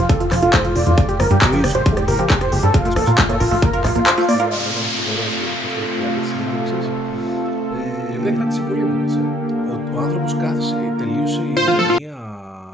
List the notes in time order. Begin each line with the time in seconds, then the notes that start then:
0.09 F4 A4, kick, closed hi-hat
0.20 E3 F4, closed hi-hat
0.32 F1 F3 F4, cross-stick, clap, open hi-hat
0.43 F1 F4, closed hi-hat
0.54 E3 C5, kick, clap, closed hi-hat
0.65 F3 F4, closed hi-hat
0.76 F1 F4 D5, open hi-hat
0.87 F2 E3 F4, closed hi-hat
0.98 G3 D5, kick, closed hi-hat
1.09 G4, closed hi-hat
1.20 G1 F3 A#4, cross-stick, open hi-hat
1.31 G2 G3 G4, closed hi-hat
1.42 G4 A#4, kick, clap, closed hi-hat
1.53 F3 G4, closed hi-hat
1.64 G1 G3 G4, cross-stick, open hi-hat
1.75 G1 G4 C5, closed hi-hat
1.86 F3 G4, kick, closed hi-hat
1.97 G3 G4, cross-stick, closed hi-hat
2.08 G1 G4 A#4, open hi-hat
2.19 G1 F3 G4, closed hi-hat
2.30 G3 G4, kick, clap, closed hi-hat
2.41 G4 C5, cross-stick, closed hi-hat
2.52 G1 F3 G4, open hi-hat
2.63 G2 G3 A4, closed hi-hat
2.74 F4 A#4, kick, closed hi-hat
2.85 A3 F4, closed hi-hat
2.96 A#1 A#3 A4, cross-stick, open hi-hat
3.07 A#2 F4 A#4, closed hi-hat
3.18 A3 F4, kick, clap, closed hi-hat
3.29 A#3 A4, closed hi-hat
3.40 A#1 F4 A#4, open hi-hat
3.51 A#1 A3 F4, open hi-hat
3.62 A#3 A#4, kick, closed hi-hat
3.73 F4 A#4, closed hi-hat
3.84 A#1 A3 F4, cross-stick, clap, open hi-hat
3.95 A#1 A#3 F4, closed hi-hat
4.06 A#4 C5, clap, closed hi-hat
4.18 A3 F4, closed hi-hat
4.29 A#3 D5, open hi-hat
4.40 F4 A#4, closed hi-hat
4.51 C3 A3 F4 A4, downlifter
8.04 D3 A#3 G4
9.80 F4 A#4
11.56 C3 A3 F4 A4 C5
11.68 E3 F4
11.79 F3 A4
11.90 F4